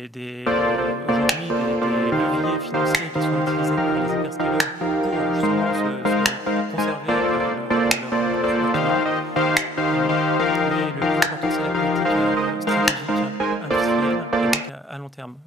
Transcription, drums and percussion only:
1.29 finger snap medium
2.95 finger snap medium
4.60 finger snap medium
6.26 finger snap medium
7.91 finger snap medium
9.57 finger snap medium
11.22 finger snap medium
12.88 finger snap medium
14.53 finger snap medium

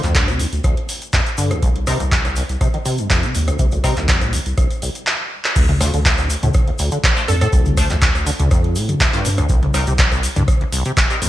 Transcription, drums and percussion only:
0.03 clap soft
0.03 closed hi-hat soft
0.03 shaker soft
0.15 kick loud
0.15 clap loud
0.15 closed hi-hat medium
0.15 shaker soft
0.28 cross-stick soft
0.28 closed hi-hat soft
0.28 shaker soft
0.39 open hi-hat medium
0.39 shaker medium
0.53 closed hi-hat medium
0.53 shaker soft
0.64 kick loud
0.64 cross-stick medium
0.64 closed hi-hat medium
0.64 shaker soft
0.77 closed hi-hat soft
0.89 open hi-hat loud
0.89 shaker medium
1.02 closed hi-hat soft
1.02 shaker soft
1.13 kick loud
1.13 cross-stick soft
1.13 clap loud
1.13 closed hi-hat medium
1.13 shaker medium
1.26 closed hi-hat soft
1.26 shaker soft
1.38 open hi-hat medium
1.38 shaker medium
1.51 cross-stick medium
1.51 closed hi-hat medium
1.51 shaker soft
1.62 kick loud
1.62 closed hi-hat medium
1.62 shaker medium
1.76 closed hi-hat soft
1.87 cross-stick medium
1.87 open hi-hat loud
1.87 shaker medium
2.00 closed hi-hat medium
2.00 shaker soft
2.12 kick loud
2.12 clap loud
2.12 closed hi-hat medium
2.12 shaker soft
2.25 cross-stick soft
2.25 closed hi-hat soft
2.25 shaker soft
2.36 open hi-hat medium
2.36 shaker medium
2.49 closed hi-hat medium
2.49 shaker soft
2.61 kick loud
2.61 cross-stick medium
2.61 closed hi-hat medium
2.61 shaker medium
2.74 closed hi-hat soft
2.85 open hi-hat medium
2.85 shaker medium
2.98 closed hi-hat medium
2.98 shaker soft
3.10 kick loud
3.10 cross-stick soft
3.10 clap loud
3.10 closed hi-hat medium
3.10 shaker soft
3.23 closed hi-hat soft
3.23 shaker soft
3.35 open hi-hat medium
3.35 shaker medium
3.48 cross-stick medium
3.48 closed hi-hat medium
3.48 shaker soft
3.59 kick loud
3.59 closed hi-hat medium
3.59 shaker medium
3.72 closed hi-hat soft
3.72 shaker soft
3.84 kick medium
3.84 cross-stick medium
3.84 open hi-hat loud
3.84 shaker medium
3.97 clap soft
3.97 closed hi-hat medium
3.97 shaker soft
4.08 kick loud
4.08 clap loud
4.08 closed hi-hat medium
4.08 shaker soft
4.21 cross-stick soft
4.21 closed hi-hat soft
4.21 shaker soft
4.33 open hi-hat medium
4.33 shaker medium
4.46 closed hi-hat medium
4.46 shaker soft
4.58 kick loud
4.58 cross-stick medium
4.58 closed hi-hat medium
4.58 shaker medium
4.71 closed hi-hat soft
4.71 shaker soft
4.82 open hi-hat loud
4.82 shaker medium
4.95 closed hi-hat medium
4.95 shaker soft
5.07 clap loud
5.45 clap medium
5.56 kick loud
5.56 closed hi-hat medium
5.56 crash loud
5.56 shaker medium
5.69 closed hi-hat soft
5.69 mid tom medium
5.81 cross-stick medium
5.81 open hi-hat loud
5.81 shaker loud
5.94 closed hi-hat medium
5.94 shaker soft
6.05 kick loud
6.05 clap loud
6.05 closed hi-hat medium
6.05 shaker medium
6.18 cross-stick soft
6.18 closed hi-hat soft
6.18 shaker soft
6.30 open hi-hat loud
6.30 shaker medium
6.43 closed hi-hat medium
6.43 mid tom medium
6.43 shaker soft
6.54 kick loud
6.54 cross-stick medium
6.54 closed hi-hat medium
6.54 shaker soft
6.67 closed hi-hat soft
6.79 open hi-hat loud
6.79 shaker medium
6.91 closed hi-hat medium
6.91 shaker soft
7.04 kick loud
7.04 cross-stick soft
7.04 clap loud
7.04 closed hi-hat medium
7.04 shaker soft
7.17 closed hi-hat soft
7.17 shaker soft
7.28 open hi-hat medium
7.28 shaker medium
7.41 cross-stick medium
7.41 closed hi-hat medium
7.41 shaker soft
7.53 kick loud
7.53 closed hi-hat medium
7.53 shaker medium
7.66 closed hi-hat soft
7.66 mid tom medium
7.66 shaker soft
7.77 kick medium
7.77 cross-stick medium
7.77 open hi-hat loud
7.77 shaker medium
7.89 clap soft
7.89 closed hi-hat medium
7.89 shaker soft
8.01 kick loud
8.01 clap loud
8.01 closed hi-hat medium
8.01 shaker soft
8.15 cross-stick soft
8.15 closed hi-hat soft
8.15 shaker soft
8.27 open hi-hat loud
8.27 shaker medium
8.39 closed hi-hat medium
8.39 mid tom medium
8.39 shaker soft
8.51 kick loud
8.51 cross-stick medium
8.51 closed hi-hat medium
8.51 shaker medium
8.64 closed hi-hat soft
8.76 open hi-hat loud
8.76 shaker medium
8.89 closed hi-hat medium
8.89 mid tom medium
8.89 shaker soft
9.00 kick loud
9.00 cross-stick soft
9.00 clap loud
9.00 closed hi-hat medium
9.00 shaker medium
9.13 closed hi-hat soft
9.13 shaker soft
9.25 open hi-hat medium
9.25 shaker medium
9.38 cross-stick medium
9.38 closed hi-hat medium
9.38 shaker soft
9.49 kick loud
9.49 closed hi-hat medium
9.49 shaker medium
9.63 closed hi-hat soft
9.63 mid tom medium
9.74 cross-stick medium
9.74 open hi-hat loud
9.74 shaker medium
9.87 closed hi-hat soft
9.87 shaker soft
9.98 kick loud
9.98 clap loud
9.98 closed hi-hat medium
9.98 shaker medium
10.12 cross-stick soft
10.12 closed hi-hat soft
10.12 shaker soft
10.23 open hi-hat loud
10.23 shaker loud
10.36 closed hi-hat medium
10.36 mid tom medium
10.36 shaker soft
10.48 kick loud
10.48 cross-stick medium
10.48 closed hi-hat medium
10.48 shaker medium
10.61 closed hi-hat soft
10.72 open hi-hat loud
10.72 shaker loud
10.85 closed hi-hat soft
10.85 shaker soft
10.97 kick loud
10.97 cross-stick soft
10.97 clap loud
10.97 closed hi-hat medium
10.97 shaker medium
11.10 closed hi-hat soft
11.10 shaker soft
11.22 open hi-hat medium
11.22 shaker loud

